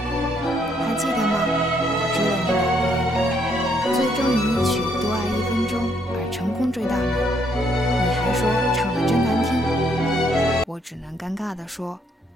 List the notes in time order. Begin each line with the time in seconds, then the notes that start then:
Already playing: B1 B2 B4 D5 A5
0.10 F#3 D4
0.42 E1 E2 E3 C#4 E4 E5 G5
0.77 E3 C#4
0.96 E5
1.11 E3 C#4 B4 F#5
1.31 E5
1.45 E3 C#4 F#5
1.79 E3 C#4 A4 E5
2.14 E3 C#4 G4
2.47 F#3 A#3 F#4 A#4 C#5 F#5
2.79 F#3 A#3 A#4
3.14 F#3 A#3 E4 C#5 A#5
3.32 G5
3.47 F#3 A#3 B5
3.66 A#5
3.83 D2 F#3 B3 F#4 B4 B5
3.88 B3 F#4
4.03 C#6
4.19 F#3 B3 D6
4.38 E6
4.55 F#1 F#2 F#3 B3 F#4 B4 D6
4.93 F#3 B3
5.29 F#3 B3 C#6
5.68 F#3 B3
6.07 F#3 A#3 F#4 A#4
6.44 F#3 A#3
6.81 B1 B2 F#3 B3 F#4 B4 D5
7.18 F#3 B3 D4
7.53 B3 A4 B4 F#5
7.57 F#3
7.89 F#3 B3 B4
8.23 F#3 B3 F#4 A5
8.61 F#3 B3
8.95 E1 E2 E3 C#4 E4 G4 G5
9.30 E3 C#4 E4 A4
9.64 E3 C#4 G4 B4
9.98 E3 C#4 F#5
10.33 E3 C#4 G4 A4 C#5 E5